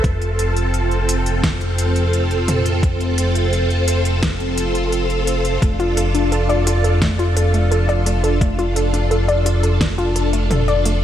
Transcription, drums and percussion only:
0.04 kick, closed hi-hat
0.22 closed hi-hat
0.39 closed hi-hat
0.56 closed hi-hat
0.74 closed hi-hat
0.91 closed hi-hat
1.09 closed hi-hat
1.26 closed hi-hat
1.44 kick, snare, closed hi-hat
1.61 closed hi-hat
1.78 closed hi-hat
1.96 closed hi-hat
2.13 closed hi-hat
2.31 closed hi-hat
2.48 closed hi-hat, mid tom
2.66 closed hi-hat
2.83 kick, closed hi-hat
3.01 closed hi-hat
3.18 closed hi-hat
3.35 closed hi-hat
3.53 closed hi-hat
3.70 closed hi-hat
3.88 closed hi-hat
4.05 closed hi-hat
4.23 kick, snare, closed hi-hat
4.40 closed hi-hat
4.58 closed hi-hat
4.75 closed hi-hat
4.92 closed hi-hat
5.10 closed hi-hat
5.27 closed hi-hat
5.45 closed hi-hat
5.62 kick, closed hi-hat
5.80 closed hi-hat
5.97 closed hi-hat
6.15 closed hi-hat
6.32 closed hi-hat
6.50 closed hi-hat
6.67 closed hi-hat
6.84 closed hi-hat
7.02 kick, snare, closed hi-hat
7.19 closed hi-hat
7.37 closed hi-hat
7.54 closed hi-hat
7.72 closed hi-hat
7.89 closed hi-hat
8.06 closed hi-hat
8.24 closed hi-hat
8.41 kick, closed hi-hat
8.59 closed hi-hat
8.76 closed hi-hat
8.94 closed hi-hat
9.11 closed hi-hat
9.29 closed hi-hat
9.46 closed hi-hat
9.63 closed hi-hat
9.81 kick, snare, closed hi-hat
9.98 closed hi-hat
10.16 closed hi-hat
10.33 closed hi-hat
10.51 closed hi-hat, mid tom
10.68 closed hi-hat
10.85 closed hi-hat

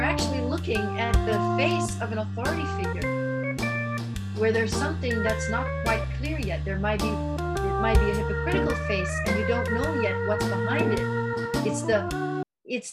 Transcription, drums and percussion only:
0.18 kick, snare, hi-hat pedal, ride
0.58 ride
0.75 kick, ride
1.14 kick, ride
1.32 hi-hat pedal
1.71 ride
1.88 kick, ride
2.45 kick, snare, hi-hat pedal, ride
2.84 ride
3.02 kick, ride
3.58 kick, snare, hi-hat pedal, ride
3.98 snare, ride
4.15 kick, ride
4.34 snare
4.53 snare
4.72 kick, snare, hi-hat pedal, ride
5.11 ride
5.29 kick, ride
5.86 kick, snare, hi-hat pedal, ride
6.25 ride
6.42 kick, ride
6.99 kick, snare, hi-hat pedal, ride
7.38 ride
7.56 kick, ride
7.95 kick, ride
8.13 hi-hat pedal
8.52 ride
8.69 kick, ride
9.26 kick, snare, hi-hat pedal, ride
9.65 ride
9.83 kick, ride
10.40 kick, snare, hi-hat pedal, ride
10.79 ride
10.97 kick, ride
11.36 snare
11.54 kick, snare, hi-hat pedal, ride
12.10 kick, ride

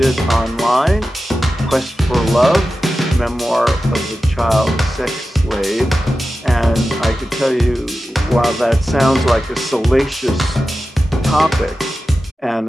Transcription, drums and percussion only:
0.03 open hi-hat, high conga, shaker
0.18 cross-stick, closed hi-hat, low conga, shaker
0.31 kick, clap, closed hi-hat, shaker
0.46 closed hi-hat, shaker
0.59 cross-stick, open hi-hat, shaker
0.74 closed hi-hat, shaker
0.87 kick, closed hi-hat, shaker
1.03 clap, closed hi-hat, shaker
1.15 open hi-hat, shaker
1.30 closed hi-hat, low conga, shaker
1.43 kick, clap, closed hi-hat, shaker
1.59 closed hi-hat, high conga, shaker
1.71 open hi-hat, shaker
1.86 closed hi-hat, shaker
1.99 kick, snare, closed hi-hat, shaker
2.14 kick, snare, open hi-hat, low conga, shaker
2.27 open hi-hat, high conga, shaker
2.43 snare, closed hi-hat, shaker
2.55 kick, snare, clap, closed hi-hat, shaker
2.71 closed hi-hat, shaker
2.83 snare, open hi-hat, shaker
2.99 snare, closed hi-hat, shaker
3.11 kick, closed hi-hat, shaker
3.27 closed hi-hat, shaker
3.39 open hi-hat, shaker
3.55 closed hi-hat, shaker
3.67 kick, clap, closed hi-hat, shaker
3.83 closed hi-hat, high conga, shaker
3.95 cross-stick, open hi-hat, shaker
4.11 closed hi-hat, shaker
4.23 kick, closed hi-hat, shaker
4.39 closed hi-hat, low conga, shaker
4.51 open hi-hat, high conga, shaker
4.66 cross-stick, closed hi-hat, low conga, shaker
4.80 kick, clap, closed hi-hat, shaker
4.95 closed hi-hat, shaker
5.07 cross-stick, open hi-hat, shaker
5.23 closed hi-hat, shaker
5.35 kick, closed hi-hat, shaker
5.51 clap, closed hi-hat, shaker
5.64 open hi-hat, shaker
5.79 closed hi-hat, low conga, shaker
5.92 kick, clap, closed hi-hat, shaker
6.07 closed hi-hat, high conga, shaker
6.20 open hi-hat, shaker
6.35 closed hi-hat, shaker
6.48 kick, closed hi-hat, shaker
6.63 kick, closed hi-hat, low conga, shaker
6.76 open hi-hat, high conga, shaker
6.91 cross-stick, closed hi-hat, shaker
7.04 kick, clap, closed hi-hat, shaker
7.19 closed hi-hat, shaker
7.31 cross-stick, open hi-hat, shaker
7.47 closed hi-hat, shaker
7.60 kick, closed hi-hat, shaker
7.75 closed hi-hat, shaker
7.88 open hi-hat, shaker
8.04 closed hi-hat, shaker
8.16 kick, clap, closed hi-hat, shaker
8.31 closed hi-hat, high conga, shaker
8.44 cross-stick, open hi-hat, shaker
8.60 closed hi-hat, shaker
8.72 kick, closed hi-hat, shaker
8.87 closed hi-hat, low conga, shaker
9.00 open hi-hat, high conga, shaker
9.15 cross-stick, low conga, shaker
9.28 kick, clap, closed hi-hat, shaker
9.44 closed hi-hat, shaker
9.56 cross-stick, open hi-hat, shaker
9.72 closed hi-hat, shaker
9.84 kick, closed hi-hat, shaker
10.00 clap, closed hi-hat, shaker
10.12 open hi-hat, shaker
10.28 closed hi-hat, low conga, shaker
10.40 kick, clap, closed hi-hat, shaker
10.56 closed hi-hat, high conga, shaker
10.68 open hi-hat, shaker
10.84 closed hi-hat, shaker
10.96 kick, closed hi-hat, shaker
11.12 kick, closed hi-hat, low conga, shaker
11.24 open hi-hat, high conga, shaker
11.40 cross-stick, closed hi-hat, shaker
11.53 kick, clap, closed hi-hat, shaker
11.68 closed hi-hat, shaker
11.80 cross-stick, open hi-hat, shaker
11.96 closed hi-hat, shaker
12.09 kick, closed hi-hat, shaker
12.24 closed hi-hat, shaker

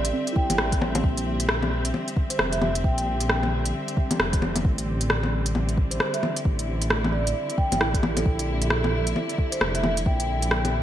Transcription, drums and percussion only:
0.05 closed hi-hat
0.27 closed hi-hat
0.36 kick
0.50 closed hi-hat, low bongo
0.58 cross-stick
0.72 kick, closed hi-hat
0.81 low bongo
0.95 closed hi-hat, low bongo
1.04 kick
1.17 closed hi-hat
1.40 closed hi-hat
1.49 cross-stick
1.63 low bongo
1.85 closed hi-hat
1.94 low bongo
2.08 closed hi-hat
2.17 kick
2.30 closed hi-hat
2.39 cross-stick
2.53 closed hi-hat
2.62 low bongo
2.75 closed hi-hat
2.84 kick
2.98 closed hi-hat
3.20 closed hi-hat
3.29 cross-stick
3.43 low bongo
3.66 closed hi-hat
3.88 closed hi-hat
3.97 kick
4.11 closed hi-hat, low bongo
4.20 cross-stick
4.33 kick, closed hi-hat
4.42 low bongo
4.56 closed hi-hat, low bongo
4.65 kick
4.78 closed hi-hat
5.01 closed hi-hat
5.10 cross-stick
5.23 low bongo
5.46 closed hi-hat
5.55 low bongo
5.69 closed hi-hat
5.78 kick
5.91 closed hi-hat
6.00 cross-stick
6.14 closed hi-hat
6.23 low bongo
6.36 closed hi-hat
6.45 kick
6.59 closed hi-hat
6.82 closed hi-hat
6.90 cross-stick
7.04 low bongo
7.27 closed hi-hat
7.50 closed hi-hat
7.58 kick
7.72 closed hi-hat, low bongo
7.81 cross-stick
7.94 kick, closed hi-hat
8.03 low bongo
8.17 closed hi-hat, low bongo
8.26 kick
8.39 closed hi-hat
8.62 closed hi-hat
8.70 cross-stick
8.84 low bongo
9.07 closed hi-hat
9.16 low bongo
9.29 closed hi-hat
9.38 kick
9.52 closed hi-hat
9.61 cross-stick
9.75 closed hi-hat
9.84 low bongo
9.97 closed hi-hat
10.06 kick
10.20 closed hi-hat
10.42 closed hi-hat
10.51 cross-stick
10.65 closed hi-hat, low bongo

